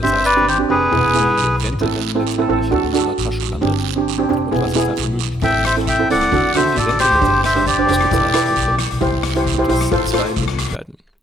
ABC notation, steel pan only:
X:1
M:4/4
L:1/16
Q:1/4=134
K:Am
V:1 name="Steel pan"
[CDG]2 z [CDG] z [CDG] [CDG]2 [B,E^G]2 [B,EG]4 z2 | [CEA]2 z [CEA] z [CEA] [CEA]2 [D^FA]2 [DFA]4 z2 | [CDG]2 z [CDG] z [CDG] [CDG]2 [B,E^G]2 [B,EG]4 z2 | [CEA]2 z [CEA] z [CEA] [CEA]2 [D^FA]2 [DFA]4 z2 |
[DGc]2 z [DGc] z [DGc] [DGc]2 [EAB]2 [EAB]4 z2 | [EGc]2 z [EGc] z [EGc] [EGc]2 [FAc]2 [FAc]4 z2 |]